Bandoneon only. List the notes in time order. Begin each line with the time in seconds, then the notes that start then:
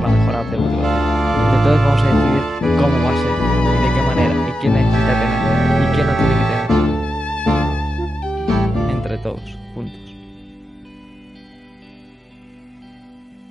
0.05 A4 C#5 E5
0.83 F4 A4 D5
2.62 G#4 B4 D5
3.64 G#4 B4 D5
4.16 G#4 B4 D5
4.92 G4 C#5 E5
6.69 F4 A4 D5
7.46 F4 A4 D5
8.49 G4 A4 C#5
8.75 D5